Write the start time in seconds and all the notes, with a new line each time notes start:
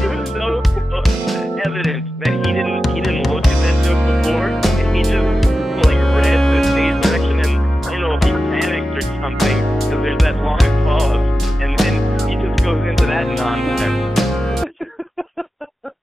Already playing: C2 D3 A3 D4 F4 A4 C5
0.26 closed hi-hat
0.65 F1, kick, closed hi-hat
1.05 F3 A3 B3, kick, snare, crash
1.27 snare
1.65 high tom
1.84 high tom
2.25 F#3 A#3 C4 C5, mid tom
2.44 mid tom
2.66 G#4
2.84 floor tom
3.05 floor tom
3.25 floor tom
3.43 C#2 C#3 D#3 F3 G#3 A#3 C#4 D#4 F4 C5, kick, crash
3.83 closed hi-hat
4.24 G#1, closed hi-hat
4.62 F1 C3 D#3 F3 F#3 G#3 A3 C4 D#4 F4 F#4 C5, snare, clap, closed hi-hat
4.69 A3 A4
5.04 closed hi-hat
5.43 C2 C4, kick, closed hi-hat
5.82 C#2 C#3 F3 G#3 A#3 C#4 F4 G#4 A#4 C5, kick, closed hi-hat
6.24 closed hi-hat
6.63 A#1, snare, closed hi-hat
7.01 C#2 A#3 C#4 F4 G#4 A#4, snare, clap, closed hi-hat
7.44 closed hi-hat
7.82 C#2, closed hi-hat
8.21 D#2 D#3 F3 G#3 C#4 D#4 F4 F#4 G#4 C#5 F5, kick, closed hi-hat
8.31 F#3
8.62 closed hi-hat
9.01 A#1, closed hi-hat
9.40 G#1 G#2 G#3 A#3 C#4 D#4 F#4 G#4 A#4 C#5, snare, clap, closed hi-hat
9.81 closed hi-hat
10.20 F#1, kick, closed hi-hat
10.58 G#1 G#2 C#4 F4 G#4 C#5, kick, closed hi-hat
11.00 closed hi-hat
11.39 F1, snare, closed hi-hat
11.76 G#2 F#3 A#3 C#4 D#4 F#4 G#4, snare, clap, closed hi-hat
11.80 G#1 C#5
12.19 closed hi-hat
12.58 G#1, kick, closed hi-hat
12.96 A#1 A#2 F3 A#3 C4 F4 G#4 C5, kick, closed hi-hat
13.01 C#3 F3 G#3
13.37 closed hi-hat
13.77 G#1, closed hi-hat
14.16 C2 F3 A#3 C#4 F4 G#4 C5, snare, clap, closed hi-hat
14.57 closed hi-hat